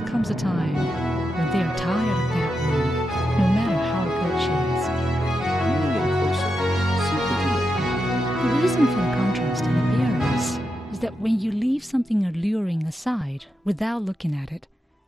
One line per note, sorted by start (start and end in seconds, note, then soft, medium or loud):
0.00 0.68 B2 medium
0.00 0.52 D#3 medium
0.00 0.95 F#3 medium
0.00 0.16 A3 medium
0.00 0.55 D#4 medium
0.00 0.56 D#4 medium
0.00 1.23 F#4 medium
0.00 1.13 B4 soft
0.00 0.52 D#5 medium
0.00 0.53 D#5 medium
0.00 0.54 D#5 medium
0.05 0.11 B2 medium
0.13 0.24 B1 medium
0.13 0.18 B2 loud
0.17 0.25 B2 loud
0.17 0.57 G#3 medium
0.27 0.33 B2 loud
0.34 0.41 B2 loud
0.42 0.49 B2 loud
0.50 0.57 B2 loud
0.55 0.64 B1 medium
0.55 0.63 B2 medium
0.55 0.64 B2 loud
0.55 0.76 F#3 medium
0.55 0.63 B3 medium
0.55 0.62 F#5 medium
0.65 0.72 B2 loud
0.73 1.27 E1 medium
0.73 1.27 E2 medium
0.73 1.91 E2 medium
0.73 1.31 E2 loud
0.73 0.94 E3 medium
0.73 3.05 F#3 medium
0.73 3.05 B3 medium
0.73 0.94 E4 medium
0.73 0.83 F#4 loud
0.73 0.93 F#4 loud
0.73 0.93 F#4 medium
0.73 0.94 E5 medium
0.73 0.80 F#5 loud
0.73 0.94 F#5 loud
0.85 2.00 B2 medium
0.93 1.15 F#3 medium
0.93 2.10 F#3 medium
0.93 1.33 E4 loud
0.93 1.32 E4 medium
0.93 1.34 E4 medium
0.93 1.15 F#4 medium
0.93 1.15 B4 medium
0.93 1.35 E5 medium
0.93 1.34 E5 medium
0.93 1.15 F#5 medium
1.05 1.81 E4 medium
1.14 1.35 E3 medium
1.14 1.35 E4 medium
1.14 1.34 F#4 medium
1.14 1.71 B4 medium
1.14 1.34 E5 medium
1.24 1.61 F#4 medium
1.33 1.86 E1 medium
1.33 1.86 E2 medium
1.33 1.54 F#3 medium
1.33 1.74 F#4 medium
1.33 1.72 F#4 loud
1.33 1.53 F#4 medium
1.33 1.55 B4 medium
1.33 1.51 E5 medium
1.33 1.74 F#5 loud
1.33 1.73 F#5 medium
1.37 1.55 F#5 medium
1.43 2.58 B5 medium
1.53 1.72 E3 medium
1.53 1.72 E4 medium
1.53 1.72 F#4 medium
1.53 1.72 E5 medium
1.62 2.38 F#4 medium
1.70 1.93 F#3 medium
1.70 1.93 F#4 medium
1.70 2.29 B4 medium
1.70 1.93 B4 medium
1.70 1.80 C#5 loud
1.70 1.93 C#5 loud
1.70 1.93 C#5 medium
1.70 1.93 F#5 medium
1.70 1.93 C#6 loud
1.70 1.81 C#6 loud
1.82 2.19 E4 medium
1.90 2.45 E1 medium
1.90 3.07 E2 medium
1.90 2.44 E2 medium
1.90 2.13 E3 medium
1.90 2.13 E4 medium
1.90 2.13 F#4 medium
1.90 2.30 B4 loud
1.90 2.33 B4 loud
1.90 2.32 B4 medium
1.90 2.13 E5 medium
1.90 2.32 B5 medium
1.96 2.33 B5 loud
2.02 3.11 B2 medium
2.11 3.10 F#3 medium
2.11 2.32 F#3 medium
2.11 2.32 F#4 medium
2.11 2.32 B4 medium
2.11 2.33 F#5 medium
2.21 2.97 E4 medium
2.30 2.50 E3 medium
2.30 2.50 E4 medium
2.30 2.51 F#4 medium
2.30 2.50 A4 loud
2.30 2.49 A4 loud
2.30 2.51 A4 loud
2.30 2.51 E5 medium
2.30 2.51 A5 loud
2.30 2.51 A5 medium
2.40 2.78 F#4 medium
2.49 3.03 E1 medium
2.49 3.02 E2 medium
2.49 2.70 F#3 medium
2.49 2.70 F#4 medium
2.49 2.69 B4 loud
2.49 2.71 B4 loud
2.49 2.71 B4 medium
2.49 2.67 E5 medium
2.49 2.72 F#5 medium
2.49 2.72 B5 loud
2.49 2.71 B5 loud
2.59 3.10 B5 medium
2.69 2.90 E3 medium
2.69 2.90 E4 medium
2.69 2.90 F#4 medium
2.69 3.09 A4 loud
2.69 3.07 A4 loud
2.69 3.09 A4 medium
2.69 6.59 E5 medium
2.69 2.90 E5 medium
2.69 3.07 A5 loud
2.69 3.10 A5 loud
2.79 3.10 F#4 medium
2.90 3.10 F#3 medium
2.90 3.10 F#4 medium
2.90 3.09 B4 medium
2.90 3.09 F#5 medium
2.99 6.89 E4 medium
3.07 3.61 E1 loud
3.07 4.23 E2 medium
3.07 3.61 E2 medium
3.07 3.64 E2 loud
3.07 3.27 E3 medium
3.07 5.42 E3 medium
3.07 5.42 C#4 medium
3.07 3.27 E4 medium
3.07 3.26 G#4 loud
3.07 3.17 G#4 loud
3.07 3.28 G#4 medium
3.07 3.28 E5 medium
3.07 3.27 G#5 loud
3.18 4.33 E3 medium
3.26 4.43 G#3 medium
3.26 3.49 G#3 medium
3.26 3.48 C#4 medium
3.26 3.66 G#4 loud
3.26 3.65 G#4 loud
3.26 3.67 G#4 loud
3.26 3.48 C#5 medium
3.26 3.66 G#5 loud
3.26 3.48 G#5 medium
3.26 3.66 G#5 loud
3.37 4.13 C#4 medium
3.47 3.68 E3 medium
3.47 3.68 E4 medium
3.47 3.67 G#4 medium
3.47 3.66 C#5 medium
3.47 3.67 E5 medium
3.58 3.94 G#4 medium
3.66 4.18 E1 medium
3.66 4.18 E2 loud
3.66 3.86 G#3 medium
3.66 3.87 C#4 medium
3.66 4.05 E4 loud
3.66 4.06 E4 loud
3.66 3.84 C#5 medium
3.66 4.04 E5 medium
3.66 4.06 E5 medium
3.70 3.88 C#5 medium
3.70 3.88 G#5 medium
3.76 4.91 C#6 medium
3.85 4.05 E3 medium
3.85 4.05 E4 medium
3.85 4.05 G#4 medium
3.85 4.04 C#5 medium
3.85 4.05 E5 medium
3.95 4.71 G#4 medium
4.04 4.26 G#3 medium
4.04 4.26 C#4 medium
4.04 4.24 G#4 loud
4.04 4.26 G#4 loud
4.04 4.25 G#4 medium
4.04 4.63 C#5 medium
4.04 4.26 C#5 medium
4.04 4.11 G#5 loud
4.04 4.25 G#5 loud
4.04 4.26 G#5 medium
4.15 4.52 C#4 medium
4.22 4.77 E1 loud
4.22 5.43 E2 medium
4.22 4.76 E2 medium
4.22 4.44 E3 medium
4.22 4.44 E4 medium
4.22 4.82 F#4 loud
4.22 4.80 F#4 loud
4.22 4.83 F#4 loud
4.22 4.45 G#4 medium
4.22 4.57 F#5 loud
4.22 4.84 F#5 loud
4.27 4.45 E5 medium
4.34 5.43 E3 medium
4.44 4.64 G#3 medium
4.44 5.43 G#3 medium
4.44 4.64 C#4 medium
4.44 4.65 C#5 medium
4.44 4.64 G#5 medium
4.53 5.30 C#4 medium
4.64 4.82 E3 medium
4.64 4.82 E4 medium
4.64 4.82 G#4 medium
4.64 4.81 C#5 medium
4.64 4.82 E5 medium
4.72 5.10 G#4 medium
4.81 5.35 E1 loud
4.81 5.34 E2 loud
4.81 5.03 G#3 medium
4.81 5.03 C#4 medium
4.81 5.20 E4 loud
4.81 5.22 E4 loud
4.81 5.22 E4 medium
4.81 5.01 C#5 medium
4.81 5.21 E5 loud
4.81 5.22 E5 loud
4.85 5.04 C#5 medium
4.85 5.04 G#5 medium
4.92 6.08 C#6 medium
5.02 5.22 E3 medium
5.02 5.22 E4 medium
5.02 5.23 G#4 medium
5.02 5.21 C#5 medium
5.02 5.23 E5 medium
5.11 5.43 G#4 medium
5.20 5.42 G#3 medium
5.20 5.41 C#4 medium
5.20 5.40 G#4 loud
5.20 5.41 G#4 loud
5.20 5.42 G#4 loud
5.20 5.42 C#5 medium
5.20 5.41 G#5 loud
5.20 5.42 G#5 medium
5.31 5.68 C#4 medium
5.39 5.93 F#1 loud
5.39 6.57 F#2 medium
5.39 5.93 F#2 loud
5.39 7.76 C#3 loud
5.39 7.76 A#3 loud
5.39 5.60 C#4 medium
5.39 5.60 E4 medium
5.39 5.60 F#4 loud
5.39 5.61 F#4 loud
5.39 5.61 E5 medium
5.39 5.61 F#5 loud
5.39 5.49 F#5 loud
5.44 5.61 A#4 medium
5.50 6.67 C#3 medium
5.59 6.77 A#3 medium
5.59 5.80 A#3 medium
5.59 5.99 E4 loud
5.59 6.00 E4 loud
5.59 5.80 F#4 medium
5.59 5.81 C#5 medium
5.59 5.98 E5 loud
5.59 5.99 E5 loud
5.59 5.81 F#5 medium
5.70 6.47 C#4 medium
5.80 6.00 C#4 medium
5.80 6.00 E4 medium
5.80 6.00 A#4 medium
5.80 5.98 C#5 medium
5.80 6.01 E5 medium
5.89 6.27 A#4 medium
5.98 6.51 F#1 loud
5.98 6.51 F#2 loud
5.98 6.19 A#3 medium
5.98 6.37 F#4 loud
5.98 6.19 F#4 medium
5.98 6.38 F#4 loud
5.98 6.39 F#4 loud
5.98 6.17 C#5 medium
5.98 6.19 C#5 medium
5.98 6.38 F#5 loud
5.98 6.19 F#5 medium
6.09 7.26 C#6 medium
6.19 6.37 C#4 medium
6.19 6.38 E4 medium
6.19 6.38 A#4 medium
6.19 6.37 C#5 medium
6.19 6.37 E5 medium
6.28 7.06 A#4 medium
6.37 6.58 A#3 medium
6.37 6.58 F#4 medium
6.37 6.57 C#5 loud
6.37 6.47 C#5 loud
6.37 6.97 C#5 medium
6.37 6.59 C#5 medium
6.37 6.58 C#6 loud
6.37 6.46 C#6 loud
6.41 6.60 F#5 medium
6.48 6.87 C#4 medium
6.58 7.10 F#1 loud
6.58 7.77 F#2 medium
6.58 7.10 F#2 loud
6.58 6.78 C#4 loud
6.58 6.78 E4 medium
6.58 7.00 A#4 loud
6.58 6.97 A#4 loud
6.58 6.79 A#4 medium
6.58 6.79 E5 loud
6.58 6.97 A#5 loud
6.58 6.98 A#5 loud
6.77 6.97 A#3 medium
6.77 7.77 A#3 medium
6.77 6.97 F#4 medium
6.77 6.99 C#5 medium
6.77 6.99 F#5 medium
6.88 7.66 C#4 medium
6.97 7.16 C#4 medium
6.97 7.16 E4 medium
6.97 7.17 G#4 loud
6.97 7.20 G#4 loud
6.97 7.18 G#4 loud
6.97 7.17 A#4 medium
6.97 7.16 C#5 medium
6.97 7.16 E5 medium
6.97 7.19 G#5 loud
6.97 7.18 G#5 loud
7.07 7.46 A#4 medium
7.16 7.69 F#1 loud
7.16 7.69 F#2 loud
7.16 7.36 A#3 medium
7.16 7.37 F#4 medium
7.16 7.36 A#4 loud
7.16 7.37 A#4 loud
7.16 7.36 C#5 medium
7.16 7.37 C#5 medium
7.16 7.38 F#5 medium
7.16 7.38 A#5 loud
7.16 7.37 A#5 loud
7.27 7.78 C#6 medium
7.35 7.55 C#4 medium
7.35 7.55 E4 medium
7.35 7.75 G#4 loud
7.35 7.76 G#4 loud
7.35 7.56 C#5 medium
7.35 7.80 G#5 loud
7.35 7.77 G#5 loud
7.40 7.58 A#4 medium
7.40 7.58 E5 medium
7.47 7.78 A#4 medium
7.55 7.75 A#3 medium
7.55 7.76 F#4 medium
7.55 7.78 C#5 medium
7.55 7.77 C#5 medium
7.55 7.77 F#5 medium
7.67 7.78 C#4 medium
7.75 8.29 B1 loud
7.75 8.28 B2 loud
7.75 8.95 B2 loud
7.75 8.32 B2 loud
7.75 8.94 E3 loud
7.75 7.95 F#3 medium
7.75 9.99 B3 loud
7.75 7.94 E4 medium
7.75 7.94 F#4 medium
7.75 7.94 F#4 loud
7.75 7.96 F#4 loud
7.75 7.94 E5 loud
7.75 7.94 F#5 loud
7.75 7.95 F#5 loud
7.87 9.05 F#3 medium
7.95 8.16 B3 medium
7.95 8.85 B3 medium
7.95 8.35 F#4 loud
7.95 8.16 F#4 medium
7.95 8.37 F#4 loud
7.95 8.36 F#4 loud
7.95 8.15 B4 medium
7.95 8.34 F#5 loud
7.95 8.15 F#5 medium
7.95 8.35 F#5 loud
8.06 8.25 E4 medium
8.15 8.36 F#3 medium
8.15 8.36 E4 medium
8.15 8.35 F#4 medium
8.15 8.36 E5 medium
8.27 8.75 E4 medium
8.35 8.89 B1 loud
8.35 8.89 B2 loud
8.35 8.56 B3 medium
8.35 8.75 E4 loud
8.35 8.56 F#4 medium
8.35 8.55 B4 medium
8.35 8.75 E5 loud
8.35 8.78 E5 loud
8.35 8.56 F#5 medium
8.55 8.75 F#3 medium
8.55 8.75 E4 medium
8.55 8.74 F#4 medium
8.55 8.74 E5 medium
8.66 9.36 B4 medium
8.75 8.97 B3 medium
8.75 8.98 E4 medium
8.75 8.96 F#4 medium
8.75 8.94 G#4 loud
8.75 8.96 G#4 loud
8.75 8.96 B4 medium
8.75 8.96 F#5 medium
8.75 8.96 G#5 loud
8.75 8.98 G#5 loud
8.86 9.16 B3 medium
8.95 9.50 B1 loud
8.95 9.50 B2 loud
8.95 10.22 B2 loud
8.95 9.03 B2 soft
8.95 10.00 D#3 medium
8.95 9.16 D#4 medium
8.95 9.34 F#4 loud
8.95 9.57 F#4 loud
8.95 9.56 F#4 medium
8.95 9.16 F#4 medium
8.95 9.15 D#5 medium
8.95 9.58 F#5 loud
8.95 9.36 F#5 loud
9.04 9.10 B2 medium
9.04 10.22 F#3 medium
9.17 9.25 B2 medium
9.17 10.09 B3 medium
9.17 9.38 B3 medium
9.17 9.36 D#4 medium
9.17 9.37 B4 medium
9.17 9.37 F#5 medium
9.27 9.34 B2 medium
9.27 9.47 D#4 medium
9.35 9.42 B2 medium
9.35 9.58 D#4 medium
9.35 9.58 F#4 medium
9.35 9.88 B4 medium
9.35 9.58 D#5 medium
9.43 9.50 B2 medium
9.48 9.57 B2 medium
9.48 9.99 D#4 medium
9.56 10.13 B1 medium
9.56 10.13 B2 medium
9.56 9.64 B2 medium
9.56 9.79 B3 medium
9.56 9.98 D#4 loud
9.56 9.99 D#4 medium
9.56 10.00 D#4 loud
9.56 9.79 D#4 medium
9.56 9.79 B4 medium
9.56 9.97 D#5 loud
9.56 10.00 D#5 loud
9.56 9.78 D#5 medium
9.56 9.79 F#5 medium
9.65 9.73 B2 medium
9.65 12.73 B5 medium
9.74 9.81 B2 loud
9.74 9.98 D#5 medium
9.79 9.89 B2 loud
9.79 9.99 D#4 medium
9.79 9.99 F#4 medium
9.79 10.23 D#5 medium
9.89 9.97 B2 loud
9.89 10.20 B4 medium
9.98 10.06 B2 loud
9.98 10.20 B3 medium
9.98 10.23 D#4 medium
9.98 10.21 D#4 medium
9.98 10.19 F#4 medium
9.98 10.20 F#4 medium
9.98 10.18 B4 medium
9.98 10.19 F#5 medium
9.98 10.21 F#5 medium
9.98 10.20 F#5 medium
10.07 10.15 B2 loud
10.07 10.19 B3 medium
10.17 10.44 E1 loud
10.17 10.44 E2 loud
10.17 10.44 E3 medium
10.17 10.38 E3 loud
10.17 10.44 B3 medium
10.17 10.38 B3 loud
10.17 10.38 E4 loud
10.17 10.37 G#4 loud
10.17 10.44 B4 loud
10.17 10.43 E5 loud
10.17 10.43 G#5 loud
10.21 10.41 E2 loud
10.21 10.44 B3 medium
10.21 10.44 E4 medium
10.21 10.45 E4 medium
10.21 10.39 G#4 loud
10.21 10.44 B4 medium
10.25 10.44 E5 medium